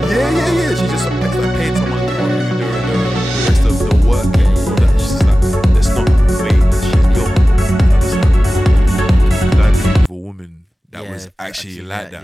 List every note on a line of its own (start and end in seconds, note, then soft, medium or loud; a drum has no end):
0.00 3.46 B1 medium
0.00 3.44 D3 medium
0.00 0.12 F#3 medium
0.00 3.44 B3 medium
0.00 0.80 A4 medium
0.00 3.44 C#5 medium
0.00 0.11 D5 loud
0.13 0.17 C#4 loud
0.13 0.21 F#4 medium
0.24 0.31 F#3 medium
0.24 0.32 F#4 medium
0.35 0.39 D4 medium
0.35 0.43 E5 medium
0.46 0.52 F#3 medium
0.46 0.54 F#4 medium
0.56 0.65 F#4 medium
0.56 0.63 F#4 medium
0.56 0.65 F#4 medium
0.67 0.75 F#5 medium
0.78 0.82 F#3 medium
0.78 0.86 F#4 medium
0.89 0.95 C#4 medium
0.89 0.97 F#4 medium
0.89 1.30 G#4 medium
1.00 1.06 F#3 medium
1.00 1.08 E5 medium
1.10 1.17 D4 medium
1.10 1.19 F#4 medium
1.21 1.28 F#3 medium
1.21 1.29 D5 medium
1.32 1.39 F#4 medium
1.32 1.40 F#4 medium
1.32 2.10 F#4 medium
1.32 1.40 F#4 medium
1.43 1.47 F#3 loud
1.43 1.51 F#5 medium
1.54 1.62 F#4 medium
1.64 1.71 C#4 medium
1.64 1.73 F#4 medium
1.75 1.85 F#3 medium
1.75 1.83 D5 medium
1.75 1.83 D5 loud
1.86 1.90 C#4 loud
1.86 1.94 F#4 medium
1.97 2.03 F#3 medium
1.97 2.05 F#4 medium
2.08 2.12 D4 medium
2.08 2.16 E5 medium
2.18 2.25 F#3 medium
2.18 3.39 D4 medium
2.18 2.26 F#4 medium
2.29 2.36 F#4 medium
2.29 2.37 F#4 medium
2.40 2.48 F#5 medium
2.51 2.55 F#3 medium
2.51 2.59 F#4 medium
2.62 2.68 C#4 loud
2.62 2.70 F#4 medium
2.62 reverse cymbal medium
2.72 2.79 F#3 medium
2.72 2.80 E5 medium
2.83 2.90 D4 medium
2.83 2.91 F#4 medium
2.94 3.00 F#3 medium
2.94 3.02 C#5 medium
3.05 3.11 F#4 medium
3.05 3.13 F#4 medium
3.15 3.19 F#3 loud
3.15 3.24 A4 medium
3.26 3.34 F#4 medium
3.37 3.44 C#4 medium
3.37 3.45 F#4 medium
3.48 3.58 F#3 medium
3.48 10.05 F#3 medium
3.48 10.05 A3 medium
3.48 10.05 C#4 medium
3.48 3.56 G#4 medium
3.48 3.56 B4 medium
3.48 3.56 B4 loud
3.48 kick loud
3.48 closed hi-hat medium
3.48 riser medium
3.59 3.66 F#1 medium
3.59 3.63 C#4 loud
3.59 3.67 C#4 medium
3.59 closed hi-hat medium
3.69 3.76 F#1 medium
3.69 3.76 F#3 medium
3.69 3.78 C#4 medium
3.69 open hi-hat loud
3.80 3.87 F#1 medium
3.80 3.84 F#4 medium
3.80 3.88 A4 medium
3.80 3.88 C#5 medium
3.80 closed hi-hat medium
3.91 3.98 F#3 medium
3.91 3.99 C#4 medium
3.91 kick loud
3.91 closed hi-hat medium
4.02 4.09 F#1 medium
4.02 4.10 C#4 medium
4.02 4.08 A4 medium
4.02 closed hi-hat medium
4.13 4.19 F#1 loud
4.13 4.21 A4 medium
4.13 4.21 C#5 medium
4.13 open hi-hat loud
4.23 4.30 F#1 medium
4.23 4.27 F#3 medium
4.23 4.32 C#4 medium
4.23 closed hi-hat medium
4.34 4.41 C#4 loud
4.34 4.42 C#4 medium
4.34 kick loud
4.34 closed hi-hat medium
4.45 4.52 F#1 medium
4.45 4.52 F#3 medium
4.45 4.53 A4 medium
4.45 4.53 C#5 medium
4.45 closed hi-hat medium
4.56 4.63 F#1 medium
4.56 4.64 C#4 medium
4.56 4.62 F#4 medium
4.56 open hi-hat loud
4.67 4.73 F#2 medium
4.67 4.73 F#3 medium
4.67 4.75 G#4 medium
4.67 4.75 B4 medium
4.67 closed hi-hat medium
4.77 4.85 C#4 medium
4.77 4.84 A4 medium
4.77 kick loud
4.77 closed hi-hat medium
4.88 4.95 F#1 medium
4.88 4.92 F#3 loud
4.88 4.96 A4 medium
4.88 4.96 C#5 medium
4.88 closed hi-hat medium
4.99 5.06 F#1 medium
4.99 5.07 C#4 medium
4.99 open hi-hat loud
5.10 5.17 F#1 medium
5.10 5.16 C#4 medium
5.10 5.18 C#4 medium
5.10 closed hi-hat medium
5.21 5.30 F#3 loud
5.21 5.29 A4 medium
5.21 5.29 C#5 loud
5.21 kick loud
5.21 closed hi-hat medium
5.31 5.38 F#1 medium
5.31 5.35 C#4 loud
5.31 5.39 F#4 medium
5.31 closed hi-hat medium
5.42 5.49 F#1 medium
5.42 5.49 F#3 medium
5.42 5.50 F#4 medium
5.42 open hi-hat loud
5.53 5.60 F#1 medium
5.53 5.57 F#4 medium
5.53 5.61 A4 medium
5.53 5.61 C#5 medium
5.53 closed hi-hat medium
5.64 5.70 F#3 medium
5.64 5.72 F#4 medium
5.64 kick loud
5.64 closed hi-hat medium
5.74 5.81 F#1 medium
5.74 5.83 F#4 medium
5.74 5.81 A4 medium
5.74 closed hi-hat medium
5.85 5.92 F#1 loud
5.85 5.93 C#5 medium
5.85 5.93 E5 medium
5.85 open hi-hat loud
5.96 6.03 F#1 medium
5.96 6.00 F#3 medium
5.96 6.04 F#4 medium
5.96 closed hi-hat medium
6.07 6.13 C#4 loud
6.07 6.15 F#4 medium
6.07 kick loud
6.07 closed hi-hat medium
6.18 6.25 F#1 medium
6.18 6.24 F#3 medium
6.18 6.26 F#4 medium
6.18 6.26 D5 medium
6.18 closed hi-hat medium
6.28 6.35 F#1 medium
6.28 6.37 F#4 medium
6.28 6.35 F#4 medium
6.28 6.37 F#4 medium
6.28 open hi-hat loud
6.39 6.46 F#2 medium
6.39 6.46 F#3 medium
6.39 6.47 A4 medium
6.39 6.47 C#5 medium
6.39 closed hi-hat medium
6.50 6.58 F#4 medium
6.50 6.57 A4 medium
6.50 kick loud
6.50 closed hi-hat medium
6.61 6.68 F#1 medium
6.61 6.65 F#3 loud
6.61 6.69 C#5 medium
6.61 6.69 E5 medium
6.61 closed hi-hat medium
6.72 6.78 F#1 loud
6.72 6.80 F#4 medium
6.72 open hi-hat loud
6.82 6.89 F#1 medium
6.82 6.89 C#4 medium
6.82 6.91 F#4 medium
6.82 closed hi-hat medium
6.93 7.03 F#3 medium
6.93 7.01 A4 medium
6.93 7.01 C#5 loud
6.93 kick loud
6.93 closed hi-hat medium
7.04 7.11 F#1 medium
7.04 7.08 C#4 loud
7.04 7.12 F#4 medium
7.04 closed hi-hat medium
7.15 7.22 F#1 medium
7.15 7.21 F#3 medium
7.15 7.23 F#4 medium
7.15 open hi-hat loud
7.26 7.32 F#1 medium
7.26 7.30 F#4 medium
7.26 7.34 A4 medium
7.26 7.34 C#5 medium
7.26 closed hi-hat medium
7.36 7.43 F#3 medium
7.36 7.44 F#4 medium
7.36 kick loud
7.36 closed hi-hat medium
7.47 7.54 F#1 medium
7.47 7.55 F#4 medium
7.47 7.54 A4 medium
7.47 closed hi-hat medium
7.58 7.65 F#1 loud
7.58 7.66 C#5 medium
7.58 7.66 E5 medium
7.58 open hi-hat loud
7.69 7.76 F#1 medium
7.69 7.73 F#3 medium
7.69 7.77 F#4 medium
7.69 closed hi-hat medium
7.79 7.86 C#4 loud
7.79 7.88 F#4 medium
7.79 kick loud
7.79 closed hi-hat medium
7.90 7.97 F#1 medium
7.90 7.97 F#3 medium
7.90 7.98 F#4 medium
7.90 7.98 D5 medium
7.90 closed hi-hat medium
8.01 8.08 F#1 medium
8.01 8.09 F#4 medium
8.01 8.08 F#4 medium
8.01 open hi-hat loud
8.12 8.19 F#2 medium
8.12 8.18 F#3 medium
8.12 8.20 A4 medium
8.12 8.20 C#5 medium
8.12 closed hi-hat medium
8.23 8.31 F#4 medium
8.23 8.29 A4 medium
8.23 kick loud
8.23 closed hi-hat medium
8.33 8.40 F#1 medium
8.33 8.37 F#3 loud
8.33 8.42 C#5 medium
8.33 8.42 E5 medium
8.33 closed hi-hat medium
8.44 8.51 F#1 medium
8.44 8.52 F#4 medium
8.44 open hi-hat loud
8.55 8.62 F#1 medium
8.55 8.62 C#4 medium
8.55 8.63 F#4 medium
8.55 closed hi-hat medium
8.66 8.76 F#3 loud
8.66 8.74 A4 medium
8.66 8.74 C#5 loud
8.66 kick loud
8.66 closed hi-hat medium
8.77 8.84 F#1 medium
8.77 8.81 C#4 loud
8.77 8.85 F#4 medium
8.77 closed hi-hat medium
8.87 8.94 F#1 loud
8.87 8.94 F#3 medium
8.87 8.96 F#4 medium
8.87 open hi-hat loud
8.98 9.05 F#1 medium
8.98 9.02 F#4 medium
8.98 9.06 A4 medium
8.98 9.06 C#5 loud
8.98 9.06 C#5 medium
8.98 closed hi-hat medium
9.09 9.16 F#3 medium
9.09 9.17 F#4 medium
9.09 kick loud
9.09 closed hi-hat medium
9.20 9.27 F#1 medium
9.20 9.28 F#4 medium
9.20 9.26 A4 medium
9.20 closed hi-hat medium
9.31 9.37 F#1 loud
9.31 9.39 C#5 medium
9.31 9.39 E5 medium
9.31 open hi-hat loud
9.41 9.48 F#1 medium
9.41 9.45 F#3 medium
9.41 9.49 F#4 medium
9.41 9.50 F#4 medium
9.41 closed hi-hat medium
9.52 9.59 C#4 loud
9.52 9.60 F#4 medium
9.52 kick loud
9.52 closed hi-hat medium
9.63 9.70 F#1 medium
9.63 9.70 F#3 medium
9.63 9.71 F#4 medium
9.63 9.71 D5 medium
9.63 closed hi-hat medium
9.74 9.81 F#1 loud
9.74 9.82 F#4 medium
9.74 9.80 F#4 medium
9.74 9.82 F#4 medium
9.74 open hi-hat loud
9.84 9.91 F#1 medium
9.84 9.91 F#3 medium
9.84 9.93 C#5 medium
9.84 9.93 E5 medium
9.84 closed hi-hat medium
9.95 10.03 F#4 medium
9.95 10.02 A4 medium
9.95 kick loud
9.95 closed hi-hat medium